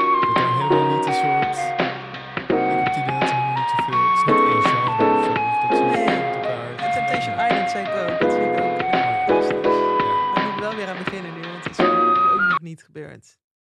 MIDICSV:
0, 0, Header, 1, 5, 480
1, 0, Start_track
1, 0, Key_signature, -5, "minor"
1, 0, Tempo, 714286
1, 1681, Time_signature, 4, 2, 24, 8
1, 8450, End_track
2, 0, Start_track
2, 0, Title_t, "Flute"
2, 0, Program_c, 0, 73
2, 0, Note_on_c, 0, 85, 108
2, 93, Note_on_c, 0, 84, 103
2, 104, Note_off_c, 0, 85, 0
2, 411, Note_on_c, 0, 82, 100
2, 421, Note_off_c, 0, 84, 0
2, 727, Note_on_c, 0, 78, 97
2, 737, Note_off_c, 0, 82, 0
2, 1044, Note_off_c, 0, 78, 0
2, 1050, Note_on_c, 0, 77, 76
2, 1269, Note_off_c, 0, 77, 0
2, 1687, Note_on_c, 0, 78, 90
2, 2070, Note_on_c, 0, 80, 92
2, 2080, Note_off_c, 0, 78, 0
2, 2391, Note_on_c, 0, 82, 85
2, 2401, Note_off_c, 0, 80, 0
2, 2628, Note_off_c, 0, 82, 0
2, 2632, Note_on_c, 0, 85, 116
2, 2860, Note_off_c, 0, 85, 0
2, 2890, Note_on_c, 0, 85, 109
2, 3277, Note_on_c, 0, 81, 111
2, 3287, Note_off_c, 0, 85, 0
2, 3605, Note_on_c, 0, 80, 96
2, 3615, Note_off_c, 0, 81, 0
2, 3999, Note_on_c, 0, 77, 92
2, 4009, Note_off_c, 0, 80, 0
2, 4325, Note_off_c, 0, 77, 0
2, 4330, Note_on_c, 0, 75, 71
2, 4383, Note_off_c, 0, 75, 0
2, 4566, Note_on_c, 0, 77, 94
2, 4927, Note_off_c, 0, 77, 0
2, 4958, Note_on_c, 0, 77, 94
2, 5292, Note_on_c, 0, 75, 81
2, 5302, Note_off_c, 0, 77, 0
2, 5536, Note_on_c, 0, 77, 88
2, 5546, Note_off_c, 0, 75, 0
2, 5856, Note_off_c, 0, 77, 0
2, 5856, Note_on_c, 0, 77, 67
2, 5924, Note_on_c, 0, 78, 93
2, 5934, Note_off_c, 0, 77, 0
2, 6247, Note_off_c, 0, 78, 0
2, 6255, Note_on_c, 0, 80, 73
2, 6308, Note_off_c, 0, 80, 0
2, 6498, Note_on_c, 0, 83, 92
2, 7183, Note_off_c, 0, 83, 0
2, 7940, Note_on_c, 0, 87, 96
2, 8326, Note_on_c, 0, 89, 100
2, 8336, Note_off_c, 0, 87, 0
2, 8420, Note_on_c, 0, 85, 107
2, 8430, Note_off_c, 0, 89, 0
2, 8450, Note_off_c, 0, 85, 0
2, 8450, End_track
3, 0, Start_track
3, 0, Title_t, "Grand piano"
3, 0, Program_c, 1, 0
3, 0, Note_on_c, 1, 54, 72
3, 0, Note_on_c, 1, 61, 67
3, 0, Note_on_c, 1, 63, 60
3, 0, Note_on_c, 1, 65, 67
3, 0, Note_on_c, 1, 70, 76
3, 442, Note_off_c, 1, 54, 0
3, 443, Note_off_c, 1, 61, 0
3, 447, Note_off_c, 1, 63, 0
3, 447, Note_off_c, 1, 65, 0
3, 449, Note_off_c, 1, 70, 0
3, 472, Note_on_c, 1, 66, 78
3, 476, Note_on_c, 1, 61, 68
3, 479, Note_on_c, 1, 63, 69
3, 486, Note_on_c, 1, 70, 78
3, 1161, Note_off_c, 1, 66, 0
3, 1163, Note_off_c, 1, 61, 0
3, 1164, Note_off_c, 1, 63, 0
3, 1168, Note_off_c, 1, 70, 0
3, 1677, Note_on_c, 1, 54, 71
3, 1682, Note_on_c, 1, 58, 68
3, 1683, Note_on_c, 1, 60, 66
3, 1687, Note_on_c, 1, 63, 65
3, 1693, Note_on_c, 1, 70, 75
3, 1865, Note_off_c, 1, 54, 0
3, 1868, Note_off_c, 1, 58, 0
3, 1868, Note_off_c, 1, 60, 0
3, 1870, Note_off_c, 1, 63, 0
3, 1873, Note_off_c, 1, 70, 0
3, 2870, Note_on_c, 1, 56, 70
3, 2875, Note_on_c, 1, 59, 64
3, 2876, Note_on_c, 1, 61, 63
3, 2880, Note_on_c, 1, 63, 66
3, 2882, Note_on_c, 1, 69, 82
3, 3062, Note_off_c, 1, 56, 0
3, 3064, Note_off_c, 1, 59, 0
3, 3065, Note_off_c, 1, 61, 0
3, 3067, Note_off_c, 1, 63, 0
3, 3068, Note_off_c, 1, 69, 0
3, 3350, Note_on_c, 1, 56, 73
3, 3355, Note_on_c, 1, 59, 66
3, 3356, Note_on_c, 1, 61, 67
3, 3359, Note_on_c, 1, 63, 67
3, 3365, Note_on_c, 1, 69, 82
3, 3542, Note_off_c, 1, 56, 0
3, 3544, Note_off_c, 1, 59, 0
3, 3545, Note_off_c, 1, 61, 0
3, 3546, Note_off_c, 1, 63, 0
3, 3550, Note_off_c, 1, 69, 0
3, 3828, Note_on_c, 1, 56, 63
3, 3829, Note_on_c, 1, 60, 61
3, 3836, Note_on_c, 1, 61, 57
3, 3837, Note_on_c, 1, 65, 56
3, 3841, Note_on_c, 1, 70, 69
3, 4135, Note_off_c, 1, 56, 0
3, 4135, Note_off_c, 1, 60, 0
3, 4139, Note_off_c, 1, 61, 0
3, 4139, Note_off_c, 1, 65, 0
3, 4141, Note_off_c, 1, 70, 0
3, 5510, Note_on_c, 1, 56, 61
3, 5516, Note_on_c, 1, 59, 58
3, 5518, Note_on_c, 1, 63, 55
3, 5522, Note_on_c, 1, 65, 61
3, 5526, Note_on_c, 1, 71, 72
3, 5876, Note_off_c, 1, 56, 0
3, 5879, Note_off_c, 1, 59, 0
3, 5880, Note_off_c, 1, 63, 0
3, 5882, Note_off_c, 1, 65, 0
3, 5884, Note_off_c, 1, 71, 0
3, 6232, Note_on_c, 1, 56, 75
3, 6238, Note_on_c, 1, 62, 66
3, 6241, Note_on_c, 1, 64, 67
3, 6246, Note_on_c, 1, 66, 66
3, 6246, Note_on_c, 1, 71, 81
3, 6423, Note_off_c, 1, 56, 0
3, 6426, Note_off_c, 1, 62, 0
3, 6428, Note_off_c, 1, 64, 0
3, 6430, Note_off_c, 1, 66, 0
3, 6430, Note_off_c, 1, 71, 0
3, 6474, Note_on_c, 1, 56, 66
3, 6477, Note_on_c, 1, 62, 58
3, 6480, Note_on_c, 1, 64, 57
3, 6483, Note_on_c, 1, 66, 56
3, 6487, Note_on_c, 1, 71, 70
3, 6778, Note_off_c, 1, 56, 0
3, 6779, Note_off_c, 1, 62, 0
3, 6781, Note_off_c, 1, 64, 0
3, 6782, Note_off_c, 1, 66, 0
3, 6784, Note_off_c, 1, 71, 0
3, 7918, Note_on_c, 1, 58, 66
3, 7920, Note_on_c, 1, 63, 64
3, 7921, Note_on_c, 1, 65, 62
3, 7927, Note_on_c, 1, 66, 65
3, 7933, Note_on_c, 1, 73, 77
3, 8106, Note_off_c, 1, 58, 0
3, 8107, Note_off_c, 1, 63, 0
3, 8108, Note_off_c, 1, 65, 0
3, 8110, Note_off_c, 1, 66, 0
3, 8113, Note_off_c, 1, 73, 0
3, 8450, End_track
4, 0, Start_track
4, 0, Title_t, "Upright bass"
4, 0, Program_c, 2, 32
4, 0, Note_on_c, 2, 39, 106
4, 217, Note_off_c, 2, 39, 0
4, 245, Note_on_c, 2, 41, 97
4, 699, Note_off_c, 2, 41, 0
4, 719, Note_on_c, 2, 39, 91
4, 948, Note_off_c, 2, 39, 0
4, 957, Note_on_c, 2, 37, 93
4, 1187, Note_off_c, 2, 37, 0
4, 1199, Note_on_c, 2, 36, 94
4, 1656, Note_off_c, 2, 36, 0
4, 1679, Note_on_c, 2, 36, 110
4, 2136, Note_off_c, 2, 36, 0
4, 2160, Note_on_c, 2, 34, 91
4, 2616, Note_off_c, 2, 34, 0
4, 2636, Note_on_c, 2, 35, 102
4, 2866, Note_off_c, 2, 35, 0
4, 2877, Note_on_c, 2, 39, 84
4, 3107, Note_off_c, 2, 39, 0
4, 3115, Note_on_c, 2, 37, 101
4, 3574, Note_off_c, 2, 37, 0
4, 3599, Note_on_c, 2, 34, 95
4, 4056, Note_off_c, 2, 34, 0
4, 4074, Note_on_c, 2, 32, 92
4, 4534, Note_off_c, 2, 32, 0
4, 4556, Note_on_c, 2, 37, 82
4, 4786, Note_off_c, 2, 37, 0
4, 4796, Note_on_c, 2, 34, 97
4, 5039, Note_off_c, 2, 34, 0
4, 5039, Note_on_c, 2, 32, 94
4, 5268, Note_off_c, 2, 32, 0
4, 5278, Note_on_c, 2, 28, 87
4, 5508, Note_off_c, 2, 28, 0
4, 5520, Note_on_c, 2, 29, 92
4, 5977, Note_off_c, 2, 29, 0
4, 5996, Note_on_c, 2, 32, 82
4, 6455, Note_off_c, 2, 32, 0
4, 6483, Note_on_c, 2, 28, 93
4, 6710, Note_off_c, 2, 28, 0
4, 6718, Note_on_c, 2, 32, 84
4, 6947, Note_off_c, 2, 32, 0
4, 6958, Note_on_c, 2, 37, 92
4, 7188, Note_off_c, 2, 37, 0
4, 7200, Note_on_c, 2, 38, 77
4, 7429, Note_off_c, 2, 38, 0
4, 7442, Note_on_c, 2, 39, 97
4, 7898, Note_off_c, 2, 39, 0
4, 7920, Note_on_c, 2, 41, 96
4, 8376, Note_off_c, 2, 41, 0
4, 8397, Note_on_c, 2, 39, 86
4, 8450, Note_off_c, 2, 39, 0
4, 8450, End_track
5, 0, Start_track
5, 0, Title_t, "Drums"
5, 3, Note_on_c, 9, 51, 60
5, 70, Note_off_c, 9, 51, 0
5, 148, Note_on_c, 9, 51, 43
5, 149, Note_on_c, 9, 82, 45
5, 155, Note_on_c, 9, 36, 101
5, 215, Note_off_c, 9, 51, 0
5, 216, Note_off_c, 9, 82, 0
5, 222, Note_off_c, 9, 36, 0
5, 239, Note_on_c, 9, 82, 62
5, 240, Note_on_c, 9, 44, 47
5, 240, Note_on_c, 9, 51, 60
5, 243, Note_on_c, 9, 38, 115
5, 306, Note_off_c, 9, 82, 0
5, 307, Note_off_c, 9, 44, 0
5, 307, Note_off_c, 9, 51, 0
5, 311, Note_off_c, 9, 38, 0
5, 384, Note_on_c, 9, 82, 46
5, 452, Note_off_c, 9, 82, 0
5, 481, Note_on_c, 9, 64, 63
5, 481, Note_on_c, 9, 82, 42
5, 484, Note_on_c, 9, 51, 60
5, 548, Note_off_c, 9, 64, 0
5, 548, Note_off_c, 9, 82, 0
5, 551, Note_off_c, 9, 51, 0
5, 627, Note_on_c, 9, 63, 63
5, 627, Note_on_c, 9, 82, 45
5, 694, Note_off_c, 9, 63, 0
5, 694, Note_off_c, 9, 82, 0
5, 720, Note_on_c, 9, 51, 86
5, 720, Note_on_c, 9, 63, 49
5, 720, Note_on_c, 9, 82, 71
5, 787, Note_off_c, 9, 51, 0
5, 787, Note_off_c, 9, 63, 0
5, 787, Note_off_c, 9, 82, 0
5, 871, Note_on_c, 9, 82, 40
5, 938, Note_off_c, 9, 82, 0
5, 952, Note_on_c, 9, 64, 71
5, 952, Note_on_c, 9, 82, 53
5, 958, Note_on_c, 9, 36, 93
5, 963, Note_on_c, 9, 51, 62
5, 1019, Note_off_c, 9, 64, 0
5, 1019, Note_off_c, 9, 82, 0
5, 1025, Note_off_c, 9, 36, 0
5, 1030, Note_off_c, 9, 51, 0
5, 1104, Note_on_c, 9, 63, 65
5, 1104, Note_on_c, 9, 82, 44
5, 1172, Note_off_c, 9, 63, 0
5, 1172, Note_off_c, 9, 82, 0
5, 1197, Note_on_c, 9, 82, 62
5, 1201, Note_on_c, 9, 44, 59
5, 1201, Note_on_c, 9, 51, 81
5, 1208, Note_on_c, 9, 38, 105
5, 1264, Note_off_c, 9, 82, 0
5, 1269, Note_off_c, 9, 44, 0
5, 1269, Note_off_c, 9, 51, 0
5, 1275, Note_off_c, 9, 38, 0
5, 1347, Note_on_c, 9, 82, 45
5, 1414, Note_off_c, 9, 82, 0
5, 1432, Note_on_c, 9, 64, 63
5, 1432, Note_on_c, 9, 82, 47
5, 1439, Note_on_c, 9, 51, 60
5, 1500, Note_off_c, 9, 64, 0
5, 1500, Note_off_c, 9, 82, 0
5, 1506, Note_off_c, 9, 51, 0
5, 1586, Note_on_c, 9, 82, 50
5, 1593, Note_on_c, 9, 36, 86
5, 1594, Note_on_c, 9, 38, 33
5, 1653, Note_off_c, 9, 82, 0
5, 1660, Note_off_c, 9, 36, 0
5, 1661, Note_off_c, 9, 38, 0
5, 1667, Note_on_c, 9, 82, 66
5, 1679, Note_on_c, 9, 36, 110
5, 1680, Note_on_c, 9, 51, 69
5, 1735, Note_off_c, 9, 82, 0
5, 1747, Note_off_c, 9, 36, 0
5, 1747, Note_off_c, 9, 51, 0
5, 1828, Note_on_c, 9, 82, 52
5, 1895, Note_off_c, 9, 82, 0
5, 1920, Note_on_c, 9, 51, 64
5, 1921, Note_on_c, 9, 82, 45
5, 1925, Note_on_c, 9, 36, 105
5, 1987, Note_off_c, 9, 51, 0
5, 1988, Note_off_c, 9, 82, 0
5, 1993, Note_off_c, 9, 36, 0
5, 2074, Note_on_c, 9, 36, 105
5, 2075, Note_on_c, 9, 82, 45
5, 2141, Note_off_c, 9, 36, 0
5, 2142, Note_off_c, 9, 82, 0
5, 2159, Note_on_c, 9, 44, 46
5, 2159, Note_on_c, 9, 51, 63
5, 2160, Note_on_c, 9, 82, 60
5, 2162, Note_on_c, 9, 38, 120
5, 2226, Note_off_c, 9, 44, 0
5, 2226, Note_off_c, 9, 51, 0
5, 2227, Note_off_c, 9, 82, 0
5, 2229, Note_off_c, 9, 38, 0
5, 2304, Note_on_c, 9, 82, 42
5, 2371, Note_off_c, 9, 82, 0
5, 2400, Note_on_c, 9, 51, 60
5, 2400, Note_on_c, 9, 64, 65
5, 2400, Note_on_c, 9, 82, 44
5, 2467, Note_off_c, 9, 51, 0
5, 2467, Note_off_c, 9, 64, 0
5, 2467, Note_off_c, 9, 82, 0
5, 2545, Note_on_c, 9, 63, 63
5, 2545, Note_on_c, 9, 82, 47
5, 2546, Note_on_c, 9, 36, 95
5, 2612, Note_off_c, 9, 63, 0
5, 2612, Note_off_c, 9, 82, 0
5, 2613, Note_off_c, 9, 36, 0
5, 2631, Note_on_c, 9, 63, 50
5, 2631, Note_on_c, 9, 82, 73
5, 2640, Note_on_c, 9, 51, 84
5, 2699, Note_off_c, 9, 63, 0
5, 2699, Note_off_c, 9, 82, 0
5, 2707, Note_off_c, 9, 51, 0
5, 2790, Note_on_c, 9, 82, 44
5, 2857, Note_off_c, 9, 82, 0
5, 2871, Note_on_c, 9, 64, 75
5, 2871, Note_on_c, 9, 82, 54
5, 2877, Note_on_c, 9, 36, 95
5, 2882, Note_on_c, 9, 51, 63
5, 2938, Note_off_c, 9, 64, 0
5, 2938, Note_off_c, 9, 82, 0
5, 2944, Note_off_c, 9, 36, 0
5, 2949, Note_off_c, 9, 51, 0
5, 3023, Note_on_c, 9, 63, 62
5, 3023, Note_on_c, 9, 82, 46
5, 3034, Note_on_c, 9, 51, 38
5, 3090, Note_off_c, 9, 63, 0
5, 3090, Note_off_c, 9, 82, 0
5, 3101, Note_off_c, 9, 51, 0
5, 3116, Note_on_c, 9, 82, 68
5, 3120, Note_on_c, 9, 44, 55
5, 3120, Note_on_c, 9, 51, 79
5, 3127, Note_on_c, 9, 38, 118
5, 3183, Note_off_c, 9, 82, 0
5, 3188, Note_off_c, 9, 44, 0
5, 3188, Note_off_c, 9, 51, 0
5, 3194, Note_off_c, 9, 38, 0
5, 3270, Note_on_c, 9, 36, 77
5, 3271, Note_on_c, 9, 82, 48
5, 3338, Note_off_c, 9, 36, 0
5, 3339, Note_off_c, 9, 82, 0
5, 3356, Note_on_c, 9, 64, 62
5, 3356, Note_on_c, 9, 82, 47
5, 3361, Note_on_c, 9, 51, 61
5, 3424, Note_off_c, 9, 64, 0
5, 3424, Note_off_c, 9, 82, 0
5, 3428, Note_off_c, 9, 51, 0
5, 3511, Note_on_c, 9, 82, 52
5, 3512, Note_on_c, 9, 51, 41
5, 3517, Note_on_c, 9, 38, 38
5, 3579, Note_off_c, 9, 82, 0
5, 3580, Note_off_c, 9, 51, 0
5, 3584, Note_off_c, 9, 38, 0
5, 3593, Note_on_c, 9, 82, 65
5, 3599, Note_on_c, 9, 36, 114
5, 3599, Note_on_c, 9, 51, 64
5, 3660, Note_off_c, 9, 82, 0
5, 3666, Note_off_c, 9, 36, 0
5, 3666, Note_off_c, 9, 51, 0
5, 3748, Note_on_c, 9, 82, 46
5, 3815, Note_off_c, 9, 82, 0
5, 3841, Note_on_c, 9, 51, 62
5, 3842, Note_on_c, 9, 82, 44
5, 3908, Note_off_c, 9, 51, 0
5, 3909, Note_off_c, 9, 82, 0
5, 3987, Note_on_c, 9, 51, 39
5, 3994, Note_on_c, 9, 36, 89
5, 3994, Note_on_c, 9, 82, 44
5, 4055, Note_off_c, 9, 51, 0
5, 4061, Note_off_c, 9, 36, 0
5, 4061, Note_off_c, 9, 82, 0
5, 4082, Note_on_c, 9, 44, 40
5, 4082, Note_on_c, 9, 51, 58
5, 4085, Note_on_c, 9, 38, 112
5, 4087, Note_on_c, 9, 82, 61
5, 4149, Note_off_c, 9, 44, 0
5, 4149, Note_off_c, 9, 51, 0
5, 4152, Note_off_c, 9, 38, 0
5, 4155, Note_off_c, 9, 82, 0
5, 4224, Note_on_c, 9, 82, 43
5, 4291, Note_off_c, 9, 82, 0
5, 4317, Note_on_c, 9, 64, 61
5, 4317, Note_on_c, 9, 82, 42
5, 4323, Note_on_c, 9, 51, 60
5, 4384, Note_off_c, 9, 64, 0
5, 4384, Note_off_c, 9, 82, 0
5, 4390, Note_off_c, 9, 51, 0
5, 4460, Note_on_c, 9, 63, 59
5, 4460, Note_on_c, 9, 82, 42
5, 4527, Note_off_c, 9, 63, 0
5, 4527, Note_off_c, 9, 82, 0
5, 4557, Note_on_c, 9, 63, 45
5, 4557, Note_on_c, 9, 82, 73
5, 4560, Note_on_c, 9, 51, 81
5, 4625, Note_off_c, 9, 63, 0
5, 4625, Note_off_c, 9, 82, 0
5, 4628, Note_off_c, 9, 51, 0
5, 4706, Note_on_c, 9, 82, 40
5, 4773, Note_off_c, 9, 82, 0
5, 4789, Note_on_c, 9, 63, 50
5, 4789, Note_on_c, 9, 64, 72
5, 4789, Note_on_c, 9, 82, 50
5, 4796, Note_on_c, 9, 36, 87
5, 4801, Note_on_c, 9, 51, 61
5, 4856, Note_off_c, 9, 63, 0
5, 4856, Note_off_c, 9, 64, 0
5, 4856, Note_off_c, 9, 82, 0
5, 4864, Note_off_c, 9, 36, 0
5, 4869, Note_off_c, 9, 51, 0
5, 4941, Note_on_c, 9, 63, 58
5, 4941, Note_on_c, 9, 82, 42
5, 5008, Note_off_c, 9, 63, 0
5, 5008, Note_off_c, 9, 82, 0
5, 5032, Note_on_c, 9, 82, 63
5, 5038, Note_on_c, 9, 44, 52
5, 5038, Note_on_c, 9, 51, 72
5, 5045, Note_on_c, 9, 38, 106
5, 5099, Note_off_c, 9, 82, 0
5, 5105, Note_off_c, 9, 44, 0
5, 5105, Note_off_c, 9, 51, 0
5, 5112, Note_off_c, 9, 38, 0
5, 5185, Note_on_c, 9, 82, 44
5, 5253, Note_off_c, 9, 82, 0
5, 5273, Note_on_c, 9, 64, 62
5, 5273, Note_on_c, 9, 82, 43
5, 5279, Note_on_c, 9, 51, 61
5, 5340, Note_off_c, 9, 64, 0
5, 5340, Note_off_c, 9, 82, 0
5, 5346, Note_off_c, 9, 51, 0
5, 5428, Note_on_c, 9, 82, 52
5, 5433, Note_on_c, 9, 36, 78
5, 5435, Note_on_c, 9, 38, 35
5, 5495, Note_off_c, 9, 82, 0
5, 5500, Note_off_c, 9, 36, 0
5, 5503, Note_off_c, 9, 38, 0
5, 5508, Note_on_c, 9, 82, 65
5, 5520, Note_on_c, 9, 36, 118
5, 5522, Note_on_c, 9, 51, 63
5, 5575, Note_off_c, 9, 82, 0
5, 5587, Note_off_c, 9, 36, 0
5, 5589, Note_off_c, 9, 51, 0
5, 5669, Note_on_c, 9, 82, 46
5, 5736, Note_off_c, 9, 82, 0
5, 5760, Note_on_c, 9, 82, 47
5, 5762, Note_on_c, 9, 51, 62
5, 5766, Note_on_c, 9, 36, 101
5, 5827, Note_off_c, 9, 82, 0
5, 5829, Note_off_c, 9, 51, 0
5, 5833, Note_off_c, 9, 36, 0
5, 5909, Note_on_c, 9, 51, 43
5, 5911, Note_on_c, 9, 82, 44
5, 5915, Note_on_c, 9, 36, 94
5, 5976, Note_off_c, 9, 51, 0
5, 5979, Note_off_c, 9, 82, 0
5, 5982, Note_off_c, 9, 36, 0
5, 6000, Note_on_c, 9, 44, 41
5, 6000, Note_on_c, 9, 51, 59
5, 6003, Note_on_c, 9, 38, 110
5, 6010, Note_on_c, 9, 82, 60
5, 6067, Note_off_c, 9, 44, 0
5, 6067, Note_off_c, 9, 51, 0
5, 6071, Note_off_c, 9, 38, 0
5, 6077, Note_off_c, 9, 82, 0
5, 6152, Note_on_c, 9, 82, 43
5, 6219, Note_off_c, 9, 82, 0
5, 6242, Note_on_c, 9, 51, 59
5, 6244, Note_on_c, 9, 64, 62
5, 6244, Note_on_c, 9, 82, 43
5, 6309, Note_off_c, 9, 51, 0
5, 6311, Note_off_c, 9, 64, 0
5, 6311, Note_off_c, 9, 82, 0
5, 6388, Note_on_c, 9, 36, 93
5, 6391, Note_on_c, 9, 63, 63
5, 6391, Note_on_c, 9, 82, 45
5, 6455, Note_off_c, 9, 36, 0
5, 6458, Note_off_c, 9, 63, 0
5, 6458, Note_off_c, 9, 82, 0
5, 6479, Note_on_c, 9, 51, 84
5, 6482, Note_on_c, 9, 63, 51
5, 6482, Note_on_c, 9, 82, 70
5, 6546, Note_off_c, 9, 51, 0
5, 6549, Note_off_c, 9, 63, 0
5, 6549, Note_off_c, 9, 82, 0
5, 6634, Note_on_c, 9, 82, 41
5, 6701, Note_off_c, 9, 82, 0
5, 6713, Note_on_c, 9, 63, 53
5, 6713, Note_on_c, 9, 64, 73
5, 6713, Note_on_c, 9, 82, 50
5, 6719, Note_on_c, 9, 36, 89
5, 6722, Note_on_c, 9, 51, 58
5, 6780, Note_off_c, 9, 63, 0
5, 6780, Note_off_c, 9, 64, 0
5, 6780, Note_off_c, 9, 82, 0
5, 6786, Note_off_c, 9, 36, 0
5, 6789, Note_off_c, 9, 51, 0
5, 6869, Note_on_c, 9, 63, 61
5, 6869, Note_on_c, 9, 82, 42
5, 6936, Note_off_c, 9, 63, 0
5, 6936, Note_off_c, 9, 82, 0
5, 6959, Note_on_c, 9, 82, 59
5, 6962, Note_on_c, 9, 44, 57
5, 6962, Note_on_c, 9, 51, 80
5, 6968, Note_on_c, 9, 38, 102
5, 7026, Note_off_c, 9, 82, 0
5, 7029, Note_off_c, 9, 44, 0
5, 7029, Note_off_c, 9, 51, 0
5, 7035, Note_off_c, 9, 38, 0
5, 7108, Note_on_c, 9, 82, 46
5, 7114, Note_on_c, 9, 36, 76
5, 7175, Note_off_c, 9, 82, 0
5, 7181, Note_off_c, 9, 36, 0
5, 7197, Note_on_c, 9, 64, 60
5, 7197, Note_on_c, 9, 82, 42
5, 7201, Note_on_c, 9, 51, 59
5, 7264, Note_off_c, 9, 64, 0
5, 7264, Note_off_c, 9, 82, 0
5, 7268, Note_off_c, 9, 51, 0
5, 7346, Note_on_c, 9, 82, 50
5, 7358, Note_on_c, 9, 38, 35
5, 7413, Note_off_c, 9, 82, 0
5, 7425, Note_off_c, 9, 38, 0
5, 7428, Note_on_c, 9, 82, 61
5, 7442, Note_on_c, 9, 36, 109
5, 7442, Note_on_c, 9, 51, 67
5, 7495, Note_off_c, 9, 82, 0
5, 7509, Note_off_c, 9, 36, 0
5, 7509, Note_off_c, 9, 51, 0
5, 7587, Note_on_c, 9, 82, 46
5, 7654, Note_off_c, 9, 82, 0
5, 7681, Note_on_c, 9, 82, 43
5, 7684, Note_on_c, 9, 51, 62
5, 7749, Note_off_c, 9, 82, 0
5, 7751, Note_off_c, 9, 51, 0
5, 7827, Note_on_c, 9, 82, 44
5, 7829, Note_on_c, 9, 51, 42
5, 7837, Note_on_c, 9, 36, 95
5, 7894, Note_off_c, 9, 82, 0
5, 7896, Note_off_c, 9, 51, 0
5, 7904, Note_off_c, 9, 36, 0
5, 7920, Note_on_c, 9, 82, 60
5, 7925, Note_on_c, 9, 44, 42
5, 7925, Note_on_c, 9, 51, 57
5, 7928, Note_on_c, 9, 38, 115
5, 7988, Note_off_c, 9, 82, 0
5, 7992, Note_off_c, 9, 44, 0
5, 7992, Note_off_c, 9, 51, 0
5, 7995, Note_off_c, 9, 38, 0
5, 8064, Note_on_c, 9, 82, 45
5, 8131, Note_off_c, 9, 82, 0
5, 8160, Note_on_c, 9, 64, 59
5, 8160, Note_on_c, 9, 82, 44
5, 8166, Note_on_c, 9, 51, 56
5, 8227, Note_off_c, 9, 64, 0
5, 8227, Note_off_c, 9, 82, 0
5, 8233, Note_off_c, 9, 51, 0
5, 8305, Note_on_c, 9, 63, 60
5, 8305, Note_on_c, 9, 82, 43
5, 8372, Note_off_c, 9, 63, 0
5, 8372, Note_off_c, 9, 82, 0
5, 8393, Note_on_c, 9, 63, 51
5, 8393, Note_on_c, 9, 82, 67
5, 8403, Note_on_c, 9, 51, 83
5, 8450, Note_off_c, 9, 51, 0
5, 8450, Note_off_c, 9, 63, 0
5, 8450, Note_off_c, 9, 82, 0
5, 8450, End_track
0, 0, End_of_file